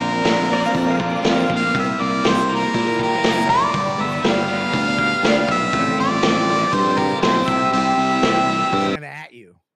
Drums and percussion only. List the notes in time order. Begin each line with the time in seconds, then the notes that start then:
0.25 snare, open hi-hat
0.75 kick, open hi-hat
1.00 kick
1.24 snare, open hi-hat
1.50 kick
1.75 kick, open hi-hat
2.25 snare, open hi-hat
2.74 kick, open hi-hat
2.99 kick
3.24 snare, open hi-hat
3.49 kick
3.74 kick, open hi-hat
4.24 snare, open hi-hat
4.74 kick, open hi-hat
4.99 kick
5.24 snare, open hi-hat
5.49 kick
5.73 kick, open hi-hat
6.22 snare, open hi-hat
6.73 kick, open hi-hat
6.98 kick
7.22 snare, open hi-hat
7.48 kick
7.73 open hi-hat
8.23 snare, open hi-hat
8.73 kick, open hi-hat